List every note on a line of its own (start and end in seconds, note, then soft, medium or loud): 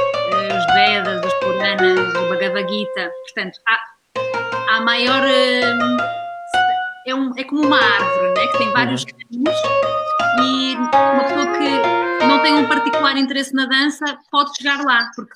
0.00 0.13 C#5 medium
0.14 0.31 D5 medium
0.32 0.50 D#5 medium
0.50 0.68 F5 medium
0.68 0.86 F#5 loud
0.87 1.04 F5 medium
1.05 1.22 D#5 medium
1.23 1.41 C#5 medium
1.41 1.59 C5 medium
1.60 1.78 D#4 medium
1.78 1.96 F#4 medium
1.97 2.14 A#4 medium
2.15 3.20 C5 medium
4.16 4.33 C5 medium
4.34 4.52 A#4 medium
4.52 5.03 C5 medium
5.07 5.41 C#5 medium
5.62 5.80 F5 medium
5.80 5.98 D#5 medium
5.98 6.50 F5 medium
6.54 6.88 F#5 medium
7.63 7.81 C5 medium
7.81 7.99 A#4 loud
8.00 8.34 C#5 medium
8.36 8.54 D#5 medium
8.54 8.72 C#5 medium
9.46 9.64 D#5 loud
9.64 9.82 C#5 loud
9.83 10.17 D#5 medium
10.19 10.37 F5 loud
10.38 10.49 D#5 medium
10.52 10.58 F#4 medium
10.56 10.76 F4 medium
10.75 10.93 D#4 medium
10.93 11.28 C#4 medium
10.93 11.13 D#4 loud
11.11 11.49 F4 medium
11.29 11.65 F4 medium
11.48 11.68 G#4 medium
11.66 12.04 A#4 loud
11.66 11.83 C#5 medium
11.84 12.19 F4 medium
12.02 12.20 C5 loud
12.20 12.56 D#4 medium
12.20 12.55 A#4 loud
12.57 12.92 A#4 medium
12.57 13.08 A#4 medium
12.93 13.16 D#4 medium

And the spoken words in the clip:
eh, os Vedas, os Puranas, o Bhagavad Gita. Portanto, há, há maior. É, um, é como uma árvore, né? que tem vários uhum. e uma pessoa que não tem um particular interesse na dança pode chegar lá, porque